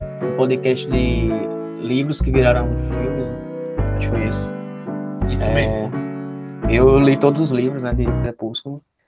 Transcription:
Already playing: grand piano C#3 F#3 A3 C#4 F#4, vibraphone D#5
0.20 grand piano C#3 F#3 A3 C#4 F#4, vibraphone B4
0.39 vibraphone C#5
0.56 vibraphone A4
0.91 fingered electric bass A1, grand piano E3 G#3 A3 C#4 E4, vibraphone B4
1.28 grand piano E3 A3 C#4 E4, vibraphone A4
2.20 fingered electric bass A#1
2.34 fingered electric bass B1, grand piano D#3 F#3 B3 C#4 D#4, vibraphone B4
2.90 grand piano D#3 F#3 B3 C#4 D#4, vibraphone B4
3.07 fingered electric bass F#1
3.77 fingered electric bass G1, grand piano D3 G3 A3 B3 D4, vibraphone C#5
4.13 grand piano D3 G3 A3 B3 D4
4.34 vibraphone B4
4.86 grand piano D3 G3 A3 B3 D4
5.22 fingered electric bass F#1, grand piano C#3 F#3 A3 C#4 F#4
5.92 grand piano C#3 F#3 A3 C#4 F#4
6.62 fingered electric bass A1, grand piano E3 G#3 A3 C#4 E4
7.00 grand piano E3 G#3 A3 C#4 E4
7.92 fingered electric bass A#1
8.05 fingered electric bass B1, grand piano D#3 F#3 B3 C#4 D#4

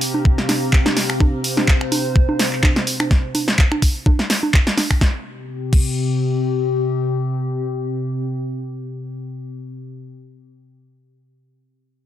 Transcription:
Already playing: ambient pad C3 C4 G4 F5 A#5
0.01 open hi-hat
0.14 high conga
0.25 kick
0.38 snare
0.49 snare, open hi-hat, high conga
0.73 kick, clap
0.86 snare, high conga
0.97 snare, open hi-hat
1.10 finger snap
1.20 ambient pad C5, kick, high conga
1.44 open hi-hat
1.57 snare, high conga
1.68 kick, clap
1.81 finger snap
1.92 open hi-hat, high conga
2.16 kick
2.29 high conga
2.39 snare, open hi-hat
2.53 clap
2.63 kick, clap, high conga
2.76 snare
2.87 open hi-hat
3.00 finger snap, high conga
3.11 kick, snare
3.35 open hi-hat, high conga
3.48 snare
3.58 kick, clap
3.72 finger snap, high conga
3.82 kick, open hi-hat
4.06 kick, high conga
4.19 snare
4.30 snare, open hi-hat
4.43 high conga
4.54 kick, clap
4.67 snare
4.78 snare, open hi-hat, high conga
4.91 finger snap, kick
5.01 ambient pad C3 C4 G4, kick, snare
5.73 kick, crash

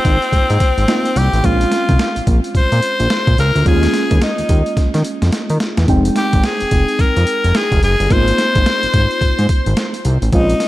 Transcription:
Already playing: fm electric piano A#3 C4 D#4 F4, tenor saxophone C4
0.05 analog synth bass G#1, kick, closed hi-hat
0.22 closed hi-hat
0.32 analog synth bass G#2, kick, closed hi-hat
0.50 analog synth bass G#2, closed hi-hat
0.60 kick, closed hi-hat
0.78 analog synth bass G#1, closed hi-hat
0.88 fm electric piano A#3 C4 D#4 F4, snare, closed hi-hat
1.05 closed hi-hat
1.16 analog synth bass C2, tenor saxophone G4, closed hi-hat
1.33 analog synth bass A1, closed hi-hat
1.43 analog synth bass A#1, fm electric piano G#3 C4 C#4 F4, tenor saxophone F4, kick, closed hi-hat
1.61 closed hi-hat
1.71 snare, closed hi-hat
1.89 analog synth bass C2, kick, closed hi-hat
1.99 snare, closed hi-hat
2.16 analog synth bass A#1, closed hi-hat
2.27 analog synth bass A#1, kick, closed hi-hat
2.44 closed hi-hat
2.55 analog synth bass A#2, tenor saxophone C5, kick, closed hi-hat
2.72 analog synth bass A#2, closed hi-hat
2.82 closed hi-hat
3.00 analog synth bass A#1, closed hi-hat
3.10 snare, closed hi-hat
3.27 analog synth bass A#1, kick, closed hi-hat
3.38 analog synth bass C#2, tenor saxophone A#4, closed hi-hat
3.56 analog synth bass D2, closed hi-hat
3.65 analog synth bass D#2, fm electric piano G#3 A#3 C#4 F4, tenor saxophone G#4, kick, closed hi-hat
3.83 snare, closed hi-hat
3.93 snare, closed hi-hat
4.11 analog synth bass D#2, kick, closed hi-hat
4.22 tenor saxophone D#4, snare, closed hi-hat
4.38 analog synth bass D#2, closed hi-hat
4.49 analog synth bass D#2, kick, closed hi-hat
4.66 closed hi-hat
4.77 analog synth bass D#3, kick, snare, closed hi-hat
4.94 analog synth bass D#3, snare, closed hi-hat
5.04 closed hi-hat
5.22 analog synth bass F2, snare, closed hi-hat
5.32 snare, closed hi-hat
5.50 analog synth bass D#3, closed hi-hat
5.60 snare, closed hi-hat
5.77 analog synth bass E2, snare, closed hi-hat
5.87 analog synth bass F1, fm electric piano G#3 C4 D#4 G5, kick, closed hi-hat
6.05 closed hi-hat
6.16 tenor saxophone G4, snare, closed hi-hat
6.33 analog synth bass G#1, kick, closed hi-hat
6.44 tenor saxophone G#4, snare, closed hi-hat
6.60 analog synth bass F1, closed hi-hat
6.71 analog synth bass F1, kick, closed hi-hat
6.88 closed hi-hat
6.99 analog synth bass F2, tenor saxophone A#4, kick, closed hi-hat
7.17 analog synth bass F2, closed hi-hat
7.27 closed hi-hat
7.44 analog synth bass F1, closed hi-hat
7.55 tenor saxophone G#4, snare, closed hi-hat
7.72 analog synth bass F1, kick, closed hi-hat
7.83 analog synth bass F#1, tenor saxophone G#4, closed hi-hat
8.00 analog synth bass G1, closed hi-hat
8.09 analog synth bass G#1, fm electric piano A#3 B3 D#4 F4, tenor saxophone C5, kick, closed hi-hat
8.17 fm electric piano C4
8.28 closed hi-hat
8.38 snare, closed hi-hat
8.55 analog synth bass G#1, kick, closed hi-hat
8.66 snare, closed hi-hat
8.83 analog synth bass G#1, closed hi-hat
8.94 analog synth bass G#1, kick, closed hi-hat
9.11 closed hi-hat
9.21 analog synth bass G#2, kick, closed hi-hat
9.39 analog synth bass G#2, closed hi-hat
9.49 kick, closed hi-hat
9.66 analog synth bass G#1, closed hi-hat
9.77 snare, closed hi-hat
9.94 closed hi-hat
10.05 analog synth bass C2, closed hi-hat
10.22 analog synth bass A1, closed hi-hat
10.32 analog synth bass A#1, fm electric piano G#3 C4 C#4 F4, tenor saxophone D#4, kick, closed hi-hat
10.50 closed hi-hat
10.60 snare, closed hi-hat

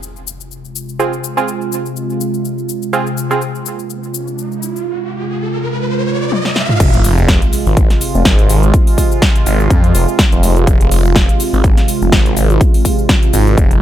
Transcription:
Already playing: analog synth pad C3 G#3 F4, impact
0.03 shaker
0.16 shaker
0.27 shaker
0.41 shaker
0.51 shaker
0.65 shaker
0.75 shaker
0.89 shaker
0.99 synth stab C4 F4 G#4, shaker
1.13 shaker
1.24 shaker
1.37 synth stab C4 F4 G#4, shaker
1.48 shaker
1.61 shaker
1.72 shaker
1.86 shaker
1.96 shaker
2.10 shaker
2.21 shaker
2.34 shaker
2.45 shaker
2.58 shaker
2.69 shaker
2.82 shaker
2.93 synth stab C4 F4 G#4, riser, shaker
3.07 shaker
3.17 shaker
3.31 synth stab C4 F4 G#4, shaker
3.42 shaker
3.55 shaker
3.66 shaker
3.79 shaker
3.90 shaker
4.03 shaker
4.14 shaker
4.28 shaker
4.38 shaker
4.52 shaker
4.63 shaker
4.76 shaker
6.32 high tom
6.45 snare
6.56 snare
6.69 mid tom
6.80 detuned saw bass F1, analog synth pad C3 G#3 F4, kick, closed hi-hat, crash, sub drop, shaker
6.94 detuned saw bass F1, closed hi-hat, shaker
7.04 open hi-hat, shaker
7.18 shaker
7.28 kick, snare, closed hi-hat, shaker
7.42 closed hi-hat, shaker
7.53 open hi-hat, shaker
7.66 detuned saw bass G#1, shaker
7.77 kick, closed hi-hat, shaker
7.90 snare, closed hi-hat, shaker
8.01 open hi-hat, shaker
8.15 detuned saw bass F1, shaker
8.25 detuned saw bass G#1, kick, snare, closed hi-hat, shaker
8.39 closed hi-hat, shaker
8.49 open hi-hat, shaker
8.63 closed hi-hat, shaker
8.74 kick, closed hi-hat, shaker
8.87 open hi-hat, shaker
8.98 kick, open hi-hat, shaker
9.12 shaker
9.22 kick, snare, closed hi-hat, shaker
9.36 closed hi-hat, shaker
9.46 detuned saw bass G#1, open hi-hat, shaker
9.60 shaker
9.70 detuned saw bass F2, kick, closed hi-hat, shaker
9.84 closed hi-hat, shaker
9.95 detuned saw bass F1, open hi-hat, shaker
10.08 shaker
10.19 kick, snare, closed hi-hat, shaker
10.32 detuned saw bass F1, closed hi-hat, shaker
10.43 open hi-hat, shaker
10.57 closed hi-hat, shaker
10.67 detuned saw bass F1, kick, closed hi-hat, shaker
10.81 detuned saw bass F1, closed hi-hat, shaker
10.91 open hi-hat, shaker
11.05 shaker
11.16 kick, snare, closed hi-hat, shaker
11.29 closed hi-hat, shaker
11.40 open hi-hat, shaker
11.53 detuned saw bass G#1, shaker
11.64 kick, closed hi-hat, shaker
11.77 snare, closed hi-hat, shaker
11.88 open hi-hat, shaker
12.02 detuned saw bass F1, shaker
12.12 detuned saw bass G#1, kick, snare, closed hi-hat, shaker
12.26 closed hi-hat, shaker
12.37 open hi-hat, shaker
12.50 closed hi-hat, shaker
12.61 kick, closed hi-hat, shaker
12.74 open hi-hat, shaker
12.85 kick, open hi-hat, shaker
12.99 shaker
13.09 kick, snare, closed hi-hat, shaker
13.23 closed hi-hat, shaker
13.33 detuned saw bass G#1, open hi-hat, shaker
13.47 shaker
13.58 detuned saw bass F1, kick, closed hi-hat, shaker
13.71 closed hi-hat, shaker

